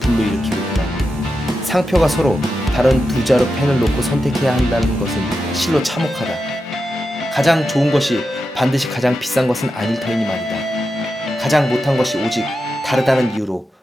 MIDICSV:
0, 0, Header, 1, 5, 480
1, 0, Start_track
1, 0, Tempo, 478088
1, 41, Time_signature, 4, 2, 24, 8
1, 13427, End_track
2, 0, Start_track
2, 0, Title_t, "Electric slide guitar"
2, 0, Program_c, 0, 29
2, 6034, Note_on_c, 0, 72, 94
2, 6279, Note_on_c, 0, 76, 98
2, 6289, Note_off_c, 0, 72, 0
2, 6506, Note_off_c, 0, 76, 0
2, 6518, Note_on_c, 0, 76, 107
2, 6584, Note_off_c, 0, 76, 0
2, 6761, Note_on_c, 0, 77, 116
2, 7233, Note_off_c, 0, 77, 0
2, 7237, Note_on_c, 0, 76, 100
2, 7490, Note_off_c, 0, 76, 0
2, 7496, Note_on_c, 0, 74, 90
2, 8139, Note_off_c, 0, 74, 0
2, 8139, Note_on_c, 0, 72, 90
2, 8411, Note_off_c, 0, 72, 0
2, 9888, Note_on_c, 0, 74, 85
2, 10109, Note_off_c, 0, 74, 0
2, 10113, Note_on_c, 0, 76, 86
2, 10584, Note_off_c, 0, 76, 0
2, 10596, Note_on_c, 0, 76, 101
2, 11078, Note_off_c, 0, 76, 0
2, 11090, Note_on_c, 0, 76, 99
2, 11319, Note_off_c, 0, 76, 0
2, 11324, Note_on_c, 0, 74, 98
2, 12293, Note_off_c, 0, 74, 0
2, 12297, Note_on_c, 0, 77, 103
2, 12532, Note_off_c, 0, 77, 0
2, 12536, Note_on_c, 0, 81, 107
2, 13038, Note_off_c, 0, 81, 0
2, 13038, Note_on_c, 0, 79, 107
2, 13210, Note_off_c, 0, 79, 0
2, 13427, End_track
3, 0, Start_track
3, 0, Title_t, "Overdriven electric guitar"
3, 0, Program_c, 1, 29
3, 28, Note_on_c, 1, 50, 95
3, 36, Note_on_c, 1, 57, 96
3, 36, Note_on_c, 1, 62, 107
3, 261, Note_off_c, 1, 50, 0
3, 264, Note_off_c, 1, 57, 0
3, 272, Note_off_c, 1, 62, 0
3, 273, Note_on_c, 1, 50, 64
3, 276, Note_on_c, 1, 57, 72
3, 469, Note_off_c, 1, 50, 0
3, 471, Note_off_c, 1, 57, 0
3, 530, Note_on_c, 1, 62, 86
3, 535, Note_on_c, 1, 55, 89
3, 542, Note_on_c, 1, 67, 94
3, 759, Note_off_c, 1, 62, 0
3, 761, Note_on_c, 1, 53, 88
3, 762, Note_off_c, 1, 55, 0
3, 765, Note_off_c, 1, 67, 0
3, 773, Note_on_c, 1, 60, 85
3, 778, Note_on_c, 1, 65, 92
3, 995, Note_off_c, 1, 53, 0
3, 1001, Note_off_c, 1, 60, 0
3, 1004, Note_off_c, 1, 65, 0
3, 1015, Note_on_c, 1, 50, 68
3, 1019, Note_on_c, 1, 57, 76
3, 1201, Note_off_c, 1, 50, 0
3, 1203, Note_off_c, 1, 57, 0
3, 1254, Note_on_c, 1, 50, 92
3, 1264, Note_on_c, 1, 62, 101
3, 1265, Note_on_c, 1, 57, 103
3, 1482, Note_off_c, 1, 50, 0
3, 1487, Note_off_c, 1, 62, 0
3, 1488, Note_off_c, 1, 57, 0
3, 1960, Note_on_c, 1, 50, 91
3, 1968, Note_on_c, 1, 57, 112
3, 1975, Note_on_c, 1, 62, 112
3, 2192, Note_off_c, 1, 50, 0
3, 2192, Note_off_c, 1, 57, 0
3, 2203, Note_off_c, 1, 62, 0
3, 2204, Note_on_c, 1, 50, 67
3, 2204, Note_on_c, 1, 57, 70
3, 2397, Note_off_c, 1, 50, 0
3, 2397, Note_off_c, 1, 57, 0
3, 2431, Note_on_c, 1, 55, 92
3, 2441, Note_on_c, 1, 62, 92
3, 2447, Note_on_c, 1, 67, 88
3, 2658, Note_off_c, 1, 55, 0
3, 2659, Note_on_c, 1, 53, 91
3, 2662, Note_on_c, 1, 60, 89
3, 2669, Note_off_c, 1, 62, 0
3, 2673, Note_on_c, 1, 65, 91
3, 2680, Note_off_c, 1, 67, 0
3, 2905, Note_off_c, 1, 60, 0
3, 2906, Note_off_c, 1, 53, 0
3, 2909, Note_on_c, 1, 57, 76
3, 2911, Note_on_c, 1, 50, 73
3, 2913, Note_off_c, 1, 65, 0
3, 3110, Note_off_c, 1, 57, 0
3, 3111, Note_off_c, 1, 50, 0
3, 3143, Note_on_c, 1, 50, 99
3, 3154, Note_on_c, 1, 57, 106
3, 3160, Note_on_c, 1, 62, 102
3, 3381, Note_off_c, 1, 50, 0
3, 3381, Note_on_c, 1, 53, 97
3, 3385, Note_off_c, 1, 57, 0
3, 3385, Note_on_c, 1, 60, 114
3, 3400, Note_off_c, 1, 62, 0
3, 3400, Note_on_c, 1, 65, 102
3, 3854, Note_off_c, 1, 53, 0
3, 3858, Note_on_c, 1, 50, 100
3, 3863, Note_off_c, 1, 65, 0
3, 3864, Note_off_c, 1, 60, 0
3, 3867, Note_on_c, 1, 62, 121
3, 3869, Note_on_c, 1, 57, 113
3, 4097, Note_off_c, 1, 50, 0
3, 4099, Note_off_c, 1, 57, 0
3, 4109, Note_on_c, 1, 50, 59
3, 4111, Note_off_c, 1, 62, 0
3, 4111, Note_on_c, 1, 57, 72
3, 4311, Note_off_c, 1, 50, 0
3, 4312, Note_off_c, 1, 57, 0
3, 4345, Note_on_c, 1, 55, 83
3, 4352, Note_on_c, 1, 62, 104
3, 4363, Note_on_c, 1, 67, 108
3, 4583, Note_on_c, 1, 53, 83
3, 4589, Note_off_c, 1, 55, 0
3, 4593, Note_off_c, 1, 62, 0
3, 4593, Note_on_c, 1, 60, 90
3, 4599, Note_off_c, 1, 67, 0
3, 4599, Note_on_c, 1, 65, 95
3, 4829, Note_off_c, 1, 53, 0
3, 4832, Note_off_c, 1, 60, 0
3, 4833, Note_on_c, 1, 50, 67
3, 4836, Note_on_c, 1, 57, 69
3, 4837, Note_off_c, 1, 65, 0
3, 5033, Note_off_c, 1, 50, 0
3, 5035, Note_off_c, 1, 57, 0
3, 5070, Note_on_c, 1, 50, 90
3, 5079, Note_on_c, 1, 57, 94
3, 5089, Note_on_c, 1, 62, 113
3, 5310, Note_off_c, 1, 50, 0
3, 5314, Note_on_c, 1, 53, 94
3, 5315, Note_off_c, 1, 57, 0
3, 5319, Note_on_c, 1, 60, 116
3, 5322, Note_off_c, 1, 62, 0
3, 5329, Note_on_c, 1, 65, 114
3, 5787, Note_off_c, 1, 53, 0
3, 5797, Note_off_c, 1, 60, 0
3, 5799, Note_on_c, 1, 53, 93
3, 5802, Note_off_c, 1, 65, 0
3, 5806, Note_on_c, 1, 57, 104
3, 5810, Note_on_c, 1, 60, 100
3, 5817, Note_on_c, 1, 69, 116
3, 5818, Note_on_c, 1, 65, 109
3, 6263, Note_off_c, 1, 53, 0
3, 6264, Note_off_c, 1, 57, 0
3, 6274, Note_off_c, 1, 65, 0
3, 6275, Note_on_c, 1, 53, 79
3, 6276, Note_on_c, 1, 57, 85
3, 6277, Note_off_c, 1, 60, 0
3, 6283, Note_off_c, 1, 69, 0
3, 6286, Note_on_c, 1, 65, 88
3, 6289, Note_on_c, 1, 60, 82
3, 6295, Note_on_c, 1, 69, 89
3, 6492, Note_off_c, 1, 53, 0
3, 6497, Note_off_c, 1, 57, 0
3, 6504, Note_on_c, 1, 53, 94
3, 6507, Note_off_c, 1, 60, 0
3, 6509, Note_on_c, 1, 57, 86
3, 6510, Note_off_c, 1, 65, 0
3, 6515, Note_off_c, 1, 69, 0
3, 6519, Note_on_c, 1, 60, 81
3, 6522, Note_on_c, 1, 65, 93
3, 6527, Note_on_c, 1, 69, 92
3, 6741, Note_off_c, 1, 57, 0
3, 6743, Note_off_c, 1, 53, 0
3, 6746, Note_off_c, 1, 60, 0
3, 6751, Note_off_c, 1, 65, 0
3, 6753, Note_on_c, 1, 57, 92
3, 6755, Note_on_c, 1, 53, 93
3, 6758, Note_on_c, 1, 60, 100
3, 6762, Note_off_c, 1, 69, 0
3, 6763, Note_on_c, 1, 65, 105
3, 6774, Note_on_c, 1, 69, 115
3, 7221, Note_off_c, 1, 53, 0
3, 7228, Note_off_c, 1, 57, 0
3, 7229, Note_off_c, 1, 60, 0
3, 7233, Note_on_c, 1, 53, 94
3, 7239, Note_off_c, 1, 65, 0
3, 7240, Note_on_c, 1, 57, 91
3, 7241, Note_on_c, 1, 60, 94
3, 7243, Note_off_c, 1, 69, 0
3, 7251, Note_on_c, 1, 65, 109
3, 7255, Note_on_c, 1, 69, 103
3, 7456, Note_off_c, 1, 53, 0
3, 7465, Note_off_c, 1, 57, 0
3, 7468, Note_off_c, 1, 60, 0
3, 7468, Note_on_c, 1, 53, 88
3, 7477, Note_off_c, 1, 69, 0
3, 7477, Note_on_c, 1, 57, 96
3, 7480, Note_off_c, 1, 65, 0
3, 7480, Note_on_c, 1, 60, 85
3, 7489, Note_on_c, 1, 69, 95
3, 7492, Note_on_c, 1, 65, 92
3, 7703, Note_off_c, 1, 53, 0
3, 7708, Note_off_c, 1, 57, 0
3, 7710, Note_off_c, 1, 60, 0
3, 7714, Note_off_c, 1, 69, 0
3, 7715, Note_off_c, 1, 65, 0
3, 7717, Note_on_c, 1, 55, 102
3, 7718, Note_on_c, 1, 62, 108
3, 7726, Note_on_c, 1, 59, 109
3, 7730, Note_on_c, 1, 71, 117
3, 8190, Note_off_c, 1, 55, 0
3, 8195, Note_off_c, 1, 62, 0
3, 8202, Note_off_c, 1, 59, 0
3, 8202, Note_on_c, 1, 55, 81
3, 8207, Note_off_c, 1, 71, 0
3, 8207, Note_on_c, 1, 62, 88
3, 8214, Note_on_c, 1, 59, 89
3, 8219, Note_on_c, 1, 71, 93
3, 8437, Note_off_c, 1, 55, 0
3, 8448, Note_off_c, 1, 62, 0
3, 8449, Note_on_c, 1, 55, 85
3, 8450, Note_off_c, 1, 59, 0
3, 8453, Note_off_c, 1, 71, 0
3, 8460, Note_on_c, 1, 62, 85
3, 8462, Note_on_c, 1, 59, 93
3, 8465, Note_on_c, 1, 71, 99
3, 8678, Note_off_c, 1, 55, 0
3, 8689, Note_off_c, 1, 62, 0
3, 8690, Note_on_c, 1, 55, 97
3, 8695, Note_off_c, 1, 59, 0
3, 8699, Note_off_c, 1, 71, 0
3, 8701, Note_on_c, 1, 62, 106
3, 8707, Note_on_c, 1, 59, 101
3, 8711, Note_on_c, 1, 71, 118
3, 9163, Note_off_c, 1, 55, 0
3, 9167, Note_off_c, 1, 62, 0
3, 9175, Note_off_c, 1, 59, 0
3, 9175, Note_on_c, 1, 55, 92
3, 9177, Note_off_c, 1, 71, 0
3, 9179, Note_on_c, 1, 62, 105
3, 9187, Note_on_c, 1, 59, 98
3, 9189, Note_on_c, 1, 71, 106
3, 9395, Note_off_c, 1, 55, 0
3, 9397, Note_off_c, 1, 62, 0
3, 9407, Note_on_c, 1, 55, 93
3, 9408, Note_off_c, 1, 59, 0
3, 9409, Note_on_c, 1, 62, 90
3, 9412, Note_off_c, 1, 71, 0
3, 9420, Note_on_c, 1, 59, 101
3, 9424, Note_on_c, 1, 71, 100
3, 9632, Note_off_c, 1, 55, 0
3, 9633, Note_off_c, 1, 62, 0
3, 9639, Note_off_c, 1, 59, 0
3, 9641, Note_off_c, 1, 71, 0
3, 9648, Note_on_c, 1, 45, 100
3, 9648, Note_on_c, 1, 52, 107
3, 9655, Note_on_c, 1, 57, 116
3, 9659, Note_on_c, 1, 60, 107
3, 9669, Note_on_c, 1, 64, 114
3, 9669, Note_on_c, 1, 69, 121
3, 10103, Note_off_c, 1, 45, 0
3, 10110, Note_off_c, 1, 52, 0
3, 10113, Note_off_c, 1, 60, 0
3, 10115, Note_on_c, 1, 45, 91
3, 10122, Note_off_c, 1, 57, 0
3, 10122, Note_on_c, 1, 52, 81
3, 10125, Note_off_c, 1, 64, 0
3, 10125, Note_on_c, 1, 60, 95
3, 10126, Note_on_c, 1, 57, 93
3, 10137, Note_on_c, 1, 64, 95
3, 10138, Note_off_c, 1, 69, 0
3, 10142, Note_on_c, 1, 69, 97
3, 10352, Note_off_c, 1, 45, 0
3, 10354, Note_off_c, 1, 52, 0
3, 10364, Note_on_c, 1, 45, 90
3, 10366, Note_on_c, 1, 52, 82
3, 10369, Note_off_c, 1, 57, 0
3, 10370, Note_off_c, 1, 60, 0
3, 10373, Note_on_c, 1, 57, 93
3, 10375, Note_off_c, 1, 64, 0
3, 10382, Note_on_c, 1, 60, 92
3, 10385, Note_off_c, 1, 69, 0
3, 10387, Note_on_c, 1, 64, 97
3, 10389, Note_on_c, 1, 69, 100
3, 10596, Note_off_c, 1, 45, 0
3, 10605, Note_off_c, 1, 52, 0
3, 10608, Note_on_c, 1, 45, 106
3, 10617, Note_on_c, 1, 52, 111
3, 10619, Note_off_c, 1, 60, 0
3, 10622, Note_off_c, 1, 57, 0
3, 10623, Note_off_c, 1, 64, 0
3, 10626, Note_on_c, 1, 57, 104
3, 10630, Note_off_c, 1, 69, 0
3, 10631, Note_on_c, 1, 60, 106
3, 10634, Note_on_c, 1, 69, 120
3, 10635, Note_on_c, 1, 64, 108
3, 11064, Note_off_c, 1, 45, 0
3, 11069, Note_off_c, 1, 52, 0
3, 11076, Note_on_c, 1, 45, 95
3, 11080, Note_off_c, 1, 57, 0
3, 11081, Note_on_c, 1, 52, 99
3, 11084, Note_on_c, 1, 57, 106
3, 11085, Note_off_c, 1, 60, 0
3, 11090, Note_off_c, 1, 64, 0
3, 11097, Note_on_c, 1, 60, 99
3, 11102, Note_off_c, 1, 69, 0
3, 11102, Note_on_c, 1, 64, 100
3, 11106, Note_on_c, 1, 69, 114
3, 11296, Note_off_c, 1, 45, 0
3, 11298, Note_off_c, 1, 52, 0
3, 11308, Note_on_c, 1, 45, 97
3, 11310, Note_on_c, 1, 52, 92
3, 11313, Note_off_c, 1, 64, 0
3, 11318, Note_off_c, 1, 57, 0
3, 11319, Note_off_c, 1, 60, 0
3, 11322, Note_on_c, 1, 57, 103
3, 11325, Note_on_c, 1, 64, 91
3, 11329, Note_off_c, 1, 69, 0
3, 11331, Note_on_c, 1, 60, 96
3, 11333, Note_on_c, 1, 69, 109
3, 11538, Note_off_c, 1, 57, 0
3, 11542, Note_off_c, 1, 45, 0
3, 11542, Note_on_c, 1, 50, 96
3, 11543, Note_off_c, 1, 52, 0
3, 11546, Note_off_c, 1, 60, 0
3, 11550, Note_on_c, 1, 62, 107
3, 11551, Note_off_c, 1, 64, 0
3, 11557, Note_on_c, 1, 65, 113
3, 11559, Note_off_c, 1, 69, 0
3, 11563, Note_on_c, 1, 69, 118
3, 12018, Note_off_c, 1, 50, 0
3, 12031, Note_on_c, 1, 50, 85
3, 12033, Note_off_c, 1, 62, 0
3, 12041, Note_off_c, 1, 65, 0
3, 12045, Note_on_c, 1, 62, 78
3, 12045, Note_on_c, 1, 65, 90
3, 12053, Note_off_c, 1, 69, 0
3, 12057, Note_on_c, 1, 69, 102
3, 12273, Note_off_c, 1, 50, 0
3, 12279, Note_off_c, 1, 62, 0
3, 12285, Note_on_c, 1, 50, 84
3, 12291, Note_on_c, 1, 62, 84
3, 12296, Note_off_c, 1, 65, 0
3, 12300, Note_on_c, 1, 65, 100
3, 12301, Note_off_c, 1, 69, 0
3, 12305, Note_on_c, 1, 69, 98
3, 12512, Note_off_c, 1, 50, 0
3, 12518, Note_off_c, 1, 62, 0
3, 12520, Note_off_c, 1, 65, 0
3, 12524, Note_on_c, 1, 50, 101
3, 12530, Note_off_c, 1, 69, 0
3, 12530, Note_on_c, 1, 62, 95
3, 12532, Note_on_c, 1, 65, 106
3, 12542, Note_on_c, 1, 69, 108
3, 12987, Note_off_c, 1, 50, 0
3, 12991, Note_off_c, 1, 62, 0
3, 12996, Note_off_c, 1, 65, 0
3, 12999, Note_on_c, 1, 50, 98
3, 13000, Note_off_c, 1, 69, 0
3, 13003, Note_on_c, 1, 62, 90
3, 13008, Note_on_c, 1, 65, 102
3, 13012, Note_on_c, 1, 69, 101
3, 13226, Note_off_c, 1, 50, 0
3, 13233, Note_off_c, 1, 62, 0
3, 13238, Note_on_c, 1, 50, 84
3, 13242, Note_off_c, 1, 65, 0
3, 13242, Note_off_c, 1, 69, 0
3, 13245, Note_on_c, 1, 62, 93
3, 13254, Note_on_c, 1, 65, 101
3, 13254, Note_on_c, 1, 69, 96
3, 13427, Note_off_c, 1, 50, 0
3, 13427, Note_off_c, 1, 62, 0
3, 13427, Note_off_c, 1, 65, 0
3, 13427, Note_off_c, 1, 69, 0
3, 13427, End_track
4, 0, Start_track
4, 0, Title_t, "Fingered electric bass"
4, 0, Program_c, 2, 33
4, 39, Note_on_c, 2, 38, 104
4, 264, Note_off_c, 2, 38, 0
4, 279, Note_on_c, 2, 38, 81
4, 504, Note_off_c, 2, 38, 0
4, 512, Note_on_c, 2, 43, 91
4, 740, Note_off_c, 2, 43, 0
4, 756, Note_on_c, 2, 41, 97
4, 983, Note_off_c, 2, 41, 0
4, 997, Note_on_c, 2, 38, 79
4, 1224, Note_off_c, 2, 38, 0
4, 1248, Note_on_c, 2, 38, 99
4, 1470, Note_off_c, 2, 38, 0
4, 1960, Note_on_c, 2, 38, 102
4, 2186, Note_off_c, 2, 38, 0
4, 2200, Note_on_c, 2, 38, 79
4, 2419, Note_off_c, 2, 38, 0
4, 2425, Note_on_c, 2, 43, 96
4, 2659, Note_off_c, 2, 43, 0
4, 2682, Note_on_c, 2, 41, 96
4, 2908, Note_off_c, 2, 41, 0
4, 2918, Note_on_c, 2, 38, 85
4, 3146, Note_off_c, 2, 38, 0
4, 3170, Note_on_c, 2, 38, 95
4, 3392, Note_off_c, 2, 38, 0
4, 3407, Note_on_c, 2, 41, 102
4, 3854, Note_off_c, 2, 41, 0
4, 3882, Note_on_c, 2, 38, 95
4, 4108, Note_off_c, 2, 38, 0
4, 4123, Note_on_c, 2, 38, 79
4, 4349, Note_off_c, 2, 38, 0
4, 4364, Note_on_c, 2, 43, 91
4, 4589, Note_off_c, 2, 43, 0
4, 4602, Note_on_c, 2, 41, 97
4, 4829, Note_off_c, 2, 41, 0
4, 4847, Note_on_c, 2, 38, 83
4, 5071, Note_off_c, 2, 38, 0
4, 5090, Note_on_c, 2, 38, 91
4, 5313, Note_off_c, 2, 38, 0
4, 5320, Note_on_c, 2, 41, 99
4, 5771, Note_off_c, 2, 41, 0
4, 13427, End_track
5, 0, Start_track
5, 0, Title_t, "Drums"
5, 40, Note_on_c, 9, 36, 110
5, 40, Note_on_c, 9, 46, 60
5, 140, Note_off_c, 9, 36, 0
5, 140, Note_off_c, 9, 46, 0
5, 514, Note_on_c, 9, 46, 67
5, 520, Note_on_c, 9, 38, 117
5, 615, Note_off_c, 9, 46, 0
5, 621, Note_off_c, 9, 38, 0
5, 759, Note_on_c, 9, 36, 110
5, 859, Note_off_c, 9, 36, 0
5, 998, Note_on_c, 9, 46, 63
5, 1000, Note_on_c, 9, 36, 98
5, 1098, Note_off_c, 9, 46, 0
5, 1101, Note_off_c, 9, 36, 0
5, 1484, Note_on_c, 9, 46, 63
5, 1490, Note_on_c, 9, 38, 117
5, 1585, Note_off_c, 9, 46, 0
5, 1591, Note_off_c, 9, 38, 0
5, 1964, Note_on_c, 9, 36, 101
5, 1971, Note_on_c, 9, 46, 64
5, 2064, Note_off_c, 9, 36, 0
5, 2071, Note_off_c, 9, 46, 0
5, 2441, Note_on_c, 9, 46, 65
5, 2447, Note_on_c, 9, 38, 120
5, 2541, Note_off_c, 9, 46, 0
5, 2547, Note_off_c, 9, 38, 0
5, 2684, Note_on_c, 9, 36, 109
5, 2784, Note_off_c, 9, 36, 0
5, 2919, Note_on_c, 9, 46, 61
5, 2921, Note_on_c, 9, 36, 92
5, 3020, Note_off_c, 9, 46, 0
5, 3022, Note_off_c, 9, 36, 0
5, 3395, Note_on_c, 9, 46, 62
5, 3401, Note_on_c, 9, 38, 113
5, 3496, Note_off_c, 9, 46, 0
5, 3502, Note_off_c, 9, 38, 0
5, 3878, Note_on_c, 9, 46, 61
5, 3883, Note_on_c, 9, 36, 107
5, 3979, Note_off_c, 9, 46, 0
5, 3983, Note_off_c, 9, 36, 0
5, 4363, Note_on_c, 9, 46, 64
5, 4369, Note_on_c, 9, 38, 118
5, 4464, Note_off_c, 9, 46, 0
5, 4470, Note_off_c, 9, 38, 0
5, 4607, Note_on_c, 9, 36, 107
5, 4708, Note_off_c, 9, 36, 0
5, 4849, Note_on_c, 9, 36, 96
5, 4854, Note_on_c, 9, 46, 60
5, 4949, Note_off_c, 9, 36, 0
5, 4954, Note_off_c, 9, 46, 0
5, 5333, Note_on_c, 9, 46, 64
5, 5339, Note_on_c, 9, 38, 117
5, 5433, Note_off_c, 9, 46, 0
5, 5439, Note_off_c, 9, 38, 0
5, 13427, End_track
0, 0, End_of_file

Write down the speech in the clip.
불러일으키고 있다. 상표가 서로 다른 두 자루 펜을 놓고 선택해야 한다는 것은 실로 참혹하다. 가장 좋은 것이 반드시 가장 비싼 것은 아닐 터이니 말이다. 가장 못한 것이 오직 다르다는 이유로